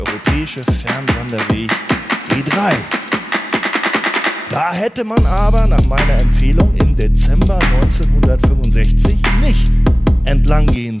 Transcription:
0.07 clap, closed hi-hat
0.12 closed hi-hat
0.27 kick, clap, closed hi-hat
0.48 closed hi-hat
0.58 closed hi-hat
0.63 closed hi-hat
0.68 kick, closed hi-hat
0.88 clap, closed hi-hat, open hi-hat
0.95 closed hi-hat
1.09 kick, clap, closed hi-hat
1.29 closed hi-hat
1.39 clap, closed hi-hat
1.45 closed hi-hat
1.50 kick, closed hi-hat
1.70 clap, closed hi-hat
1.75 closed hi-hat
1.90 kick, clap, closed hi-hat
2.11 clap, closed hi-hat
2.21 closed hi-hat
2.26 closed hi-hat
2.31 kick, clap, closed hi-hat
2.52 clap, closed hi-hat, open hi-hat
2.59 closed hi-hat
2.72 kick, clap, closed hi-hat
2.92 clap, closed hi-hat
3.03 closed hi-hat
3.08 closed hi-hat
3.13 kick, clap, closed hi-hat
3.33 clap, closed hi-hat
3.38 closed hi-hat
3.54 kick, clap, closed hi-hat
3.64 clap
3.74 clap, closed hi-hat
3.84 clap, closed hi-hat
3.89 closed hi-hat
3.94 kick, clap, closed hi-hat
4.05 clap
4.15 clap, closed hi-hat, open hi-hat
4.22 clap, closed hi-hat
5.17 D#1, kick, closed hi-hat, crash
5.37 closed hi-hat
5.58 closed hi-hat
5.78 kick, open hi-hat
5.83 closed hi-hat
5.99 clap, closed hi-hat
6.19 closed hi-hat
6.40 closed hi-hat
6.60 kick, closed hi-hat
6.80 kick, closed hi-hat
7.01 closed hi-hat
7.21 closed hi-hat
7.42 kick, open hi-hat
7.47 closed hi-hat
7.62 clap, closed hi-hat
7.82 kick, closed hi-hat
8.03 closed hi-hat
8.23 kick, closed hi-hat
8.44 D#1, kick, closed hi-hat
8.64 closed hi-hat
8.84 closed hi-hat
9.05 kick, open hi-hat
9.10 closed hi-hat
9.25 clap, closed hi-hat
9.46 closed hi-hat
9.66 closed hi-hat
9.86 kick, closed hi-hat
10.07 kick, closed hi-hat
10.27 closed hi-hat
10.48 closed hi-hat
10.68 kick, open hi-hat

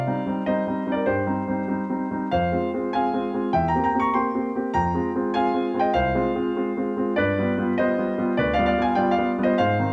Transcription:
Already playing: D5 F5
0.07 G3 C4 D#4
0.26 G3 C4 D#4
0.46 G3 C4 D#4 C5 D#5
0.67 G3 C4 D#4
0.87 G3 C4 D#4
0.92 A#4 D5
1.06 G2 G4 C5
1.26 G3 C4 D#4
1.47 G3 C4 D#4
1.68 G3 C4 D#4
1.89 G3 C4 D#4
2.11 G3 C4 D#4
2.31 F2 C5 F5
2.52 G#3 C4 F4
2.74 G#3 C4 F4
2.93 G#3 C4 F4 F5 G#5
3.14 G#3 C4 F4
3.34 G#3 C4 F4
3.53 E2 E5 G5
3.68 G5 A#5
3.74 A#3 C4 G4
3.84 G5 A#5
3.94 A#3 C4 G4
4.00 A#5 C#6
4.14 A#3 C4 G4 G5 C6
4.35 A#3 C4 G4
4.55 A#3 C4 G4
4.74 F2 G5 A#5
4.94 G#3 C4 F4
5.15 G#3 C4 F4
5.34 G#3 C4 F4 F5 G#5
5.54 G#3 C4 F4
5.74 G#3 C4 F4
5.79 D#5 G5
5.94 C2 C5 F5
6.14 G#3 C4 F4
6.35 G#3 C4 F4
6.56 G#3 C4 F4
6.77 G#3 C4 F4
6.97 G#3 C4 F4
7.16 G2 B4 D5
7.39 G3 B3 F4
7.58 G3 B3 F4
7.78 G3 B3 F4 C5 D#5
7.98 G3 B3 F4
8.18 G3 B3 F4
8.37 D2 B4 D5
8.54 D5 F5
8.58 G3 B3 F4
8.66 D5 F5
8.78 G3 B3 F4
8.82 F5 G#5
8.95 G3 B3 F4 D5 G5
9.11 D5 F5
9.18 G3 B3 F4
9.38 G3 B3 F4
9.43 C5 D#5
9.58 G#2 C5 F5
9.79 D#3 C4 D#4

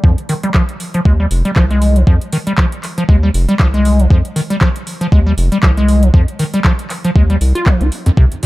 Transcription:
0.04 F2 F3, kick
0.18 closed hi-hat
0.29 D#3, open hi-hat
0.43 G3, closed hi-hat
0.54 F3, kick, clap
0.69 closed hi-hat
0.80 open hi-hat
0.94 F3, closed hi-hat
1.05 D#2 G#3, kick
1.20 G3
1.31 F1, open hi-hat
1.45 G3, closed hi-hat
1.56 C2 F3, kick, clap
1.71 G#3, closed hi-hat
1.82 open hi-hat
1.96 F3, closed hi-hat
2.07 F2 F3, kick
2.21 closed hi-hat
2.33 D#3, open hi-hat
2.47 G3, closed hi-hat
2.58 F3, kick, clap
2.72 closed hi-hat
2.83 clap, open hi-hat
2.98 F3, closed hi-hat
3.09 D#2 G#3, kick
3.23 G3
3.34 F1, open hi-hat
3.49 G3, closed hi-hat
3.60 C2 F3, kick, clap
3.74 G#3, closed hi-hat
3.85 open hi-hat
3.99 F3, closed hi-hat
4.10 F2 F3, kick
4.25 closed hi-hat
4.36 D#3, open hi-hat
4.50 G3, closed hi-hat
4.61 F3, kick, clap
4.76 closed hi-hat
4.87 open hi-hat
5.01 F3, closed hi-hat
5.12 D#2 G#3, kick
5.27 G3
5.38 F1, open hi-hat
5.52 G3, closed hi-hat
5.63 C2 F3, kick, clap
5.77 G#3, closed hi-hat
5.88 open hi-hat
6.03 F3, closed hi-hat
6.14 F2 F3, kick
6.28 closed hi-hat
6.39 D#3, open hi-hat
6.54 G3, closed hi-hat
6.65 F3, kick, clap
6.79 closed hi-hat
6.90 clap, open hi-hat
7.05 F3, closed hi-hat
7.16 D#2 G#3, kick
7.30 G3, closed hi-hat
7.41 C2, open hi-hat
7.55 F4, closed hi-hat
7.66 F3, kick, clap
7.81 C2 F4, closed hi-hat
7.92 open hi-hat
8.06 F2, closed hi-hat
8.17 C2 C3 A#3 D#4 G4 C5, kick
8.32 closed hi-hat
8.43 A#2, open hi-hat

